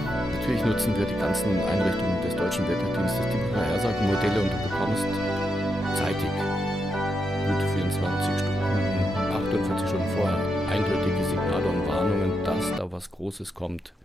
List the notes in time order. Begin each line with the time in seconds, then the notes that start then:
Already playing: B2 A3 D4
0.02 A3 D4 E4 B4 E5
0.06 B1 B2 A3 B4 C#5
0.62 A3 D4 B4 D5
1.20 A3 E4 B4 C#5 E5
1.79 A3 B4
2.37 A3 D4 B4 D5
2.95 A3 E4 B4 C#5 E5
3.53 A3 D4 F#4 B4 D5 F#5
4.12 A3 B4
4.52 G2
4.56 G3
4.61 D4
4.65 B4
4.70 G1 G2 G3 B3 D4 E4 B4 E5
5.27 G3 B4
5.82 G3 F#4 B4 D5 F#5
6.10 G4 E5 G5
6.37 G3 A4 B4 F#5 A5
6.91 G3 B3 D4 G4 B4 E5 G5
7.49 G3 B4
8.03 G3 F#4 B4 D5 F#5
8.59 G3 E4 B4 C#5 E5
8.97 F#2
9.02 A3
9.06 D4
9.11 A4
9.15 F#1 F#2 A3 D4 A4 D5
9.42 B3 G4 B4
9.70 A3 C#4 A4 C#5
9.97 E4 C#5 E5
10.25 A3 D4 A4 D5
10.81 A3 A4
11.36 A3 B3 G4 A4 B4
11.90 A3 C#4 A4 C#5
12.45 A3 D4 A4 D5
12.73 F#4 D5 F#5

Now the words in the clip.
Natürlich nutzen wir die ganzen Einrichtungen des Deutschen Wetterdienstes, die Vorhersagemodelle und du bekommst zeitig, gute 24 Stunden, 48 Stunden vorher, eindeutige Signale und Warnungen, dass da was Großes kommt.